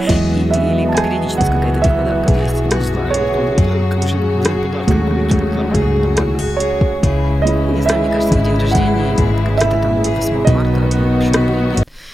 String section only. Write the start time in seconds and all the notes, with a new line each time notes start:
0.09 E3 B3 F#4 G#4
3.57 C#3 F#3
7.03 C#3 E3 G#3 E4
10.46 D#3 F#3 B3 F#4